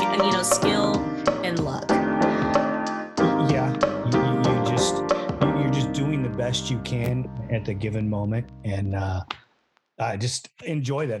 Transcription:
Already playing: F3 G3 A#3 D4 G4 F5 A#5 D6
0.18 snare, shaker
0.31 A#1, closed hi-hat, shaker
0.51 snare, shaker
0.62 C2 D#3 A#3 C4 D4 G4, kick, closed hi-hat
0.84 snare
0.94 kick, closed hi-hat
1.26 A#1, snare, closed hi-hat
1.57 kick, closed hi-hat
1.89 F1 F2 D#3 A3 C4 D4 G4, closed hi-hat
2.20 F2 D#3 A3 C4 D4 G4, closed hi-hat
2.42 kick
2.54 snare, closed hi-hat
2.87 closed hi-hat
3.17 G#1 D#3 G#3 A#3 C4 G4, closed hi-hat
3.49 kick, closed hi-hat
3.81 G1, snare, closed hi-hat
4.12 D#3 G#3 A#3 C4 G4, kick, closed hi-hat
4.44 G1 F3 G3 A#3 D4 G4, kick, closed hi-hat
4.66 snare
4.76 G1 F3 G3 A#3 D4 G4, kick, closed hi-hat
5.09 snare, closed hi-hat
5.29 kick
5.41 C2 D#3 A#3 C4 D4 G4, kick, snare

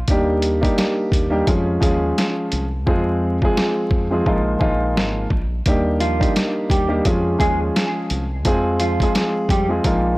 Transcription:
0.08 D#2 G3 A#3 D4 D#4 G4, kick, closed hi-hat
0.42 closed hi-hat
0.61 G3 A#3 D4 D#4 G4, kick, closed hi-hat
0.78 snare, closed hi-hat
1.12 D#2, kick, closed hi-hat
1.30 G3 A#3 D4 D#4 G4
1.47 F2 F3 G#3 C#4 F4 G#4, kick, closed hi-hat
1.80 D#2 F3 G#3 C#4 F4 G#4, kick, closed hi-hat
2.18 snare, closed hi-hat
2.52 C2, closed hi-hat
2.87 F2 F3 G#3 C4 F4 G#4, kick
3.42 F3 G#3 C4 F4 G#4, kick
3.57 snare
3.91 F2, kick
4.10 F3 G#3 C4 F4 G#4
4.26 A#1 F3 G#3 A#3 D#4 F4, kick
4.59 A#1 F3 G#3 A#3 D#4 F4, kick
4.97 G#1, snare
5.30 A#1, kick
5.66 D#2 G3 A#3 D4 D#4 G4, kick, closed hi-hat
6.00 F3 F4, closed hi-hat
6.19 G3 A#3 D4 D#4 G4, kick, closed hi-hat
6.36 snare, closed hi-hat
6.70 D#2 G3 G4, kick, closed hi-hat
6.88 G3 A#3 D4 D#4 G4
7.05 F2 F3 G#3 C#4 F4 G#4, kick, closed hi-hat
7.39 D#2 F3 G#3 C#4 F4 G#4, kick, closed hi-hat
7.76 snare, closed hi-hat
8.10 C2, closed hi-hat
8.45 F2 F3 G#3 C4 F4 G#4, kick, closed hi-hat
8.80 F3 F4, closed hi-hat
9.00 F3 G#3 C4 F4 G#4, kick, closed hi-hat
9.15 snare, closed hi-hat
9.49 F2 G3 G4, kick, closed hi-hat
9.69 F3 G#3 C4 F4 G#4
9.84 A#1 F3 G#3 A#3 D#4 F4, kick, closed hi-hat

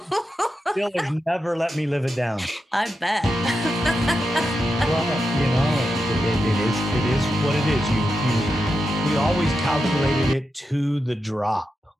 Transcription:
1.69 closed hi-hat
2.07 closed hi-hat
2.47 closed hi-hat
2.85 closed hi-hat
3.24 A#1 A#2 F3 A#3, kick, open hi-hat
3.43 A#1 A#2 F3 A#3, open hi-hat
3.62 A#1 A#2 F3 A#3, open hi-hat
3.82 G1 A#2 F3 A#3, kick, open hi-hat
4.01 A#1 A#2 F3 A#3, kick, open hi-hat
4.21 A#1 A#2 F3 A#3, open hi-hat
4.40 F1 A#2 F3 A#3, open hi-hat
4.59 A#1 A#2 F3 A#3, kick, open hi-hat
4.79 A#1 A#2 F3 A#3, kick, open hi-hat
4.99 A#1 A#2 F3 A#3, open hi-hat
5.17 A#1 A#2 F3 A#3, open hi-hat
5.37 G1 A#2 F3 A#3, kick, open hi-hat
5.57 A#1 A#2 F3 A#3, kick, open hi-hat
5.76 A#1 A#2 F3 A#3, open hi-hat
5.95 F1 A#2 F3 A#3, open hi-hat
6.14 A#1 A#2 F3 A#3, kick, open hi-hat
6.34 G#1 G#2 D#3 G#3, kick, open hi-hat
6.53 G#1 G#2 D#3 G#3, open hi-hat
6.73 G#1 G#2 D#3 G#3, open hi-hat
6.92 F1 G#2 D#3 G#3, kick, open hi-hat
7.11 G#1 G#2 D#3 G#3, kick, open hi-hat
7.31 G#1 G#2 D#3 G#3, open hi-hat
7.50 D#2 G#2 D#3 G#3, open hi-hat
7.70 G#1 G#2 D#3 G#3, kick, open hi-hat
7.89 G#1 G#2 D#3 G#3, kick, open hi-hat
8.09 G#1 G#2 D#3 G#3, open hi-hat
8.28 G#1 G#2 D#3 G#3, open hi-hat
8.47 F1 G#2 D#3 G#3, kick, open hi-hat
8.66 G#1 G#2 D#3 G#3, kick, open hi-hat
8.86 G#1 G#2 D#3 G#3, open hi-hat
9.06 D#2 G#2 D#3 G#3, open hi-hat
9.26 G#1 G#2 D#3 G#3, kick, open hi-hat
9.45 D#2 D#3 A#3 D#4, kick, open hi-hat
9.65 D#2 D#3 A#3 D#4, open hi-hat
9.84 D#2 D#3 A#3 D#4, snare, open hi-hat
10.03 C2 D#3 A#3 D#4, kick, open hi-hat
10.23 D#2 D#3 A#3 D#4, kick, open hi-hat

